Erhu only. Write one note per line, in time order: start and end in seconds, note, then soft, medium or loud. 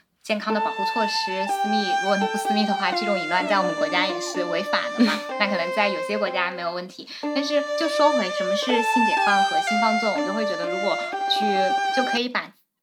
0.49 1.43 A5 medium
1.43 1.51 A5 medium
1.50 2.46 G5 medium
2.46 2.96 G5 medium
2.94 3.42 F5 medium
3.40 4.34 D5 medium
4.35 5.33 D5 medium
5.32 6.75 C5 medium
7.23 8.71 D5 loud
8.70 9.19 A5 loud
9.17 9.69 G5 loud
9.67 10.19 F5 medium
10.18 10.68 D5 medium
10.66 11.14 F5 medium
11.14 12.17 G5 medium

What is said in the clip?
健康的保护措施，私密，如果你不私密的话，这种淫乱在我们国家也是违法的嘛。那可能在有些国家没有问题，但是就说回什么是性解放和性放纵，我就会觉得，如果去就可以把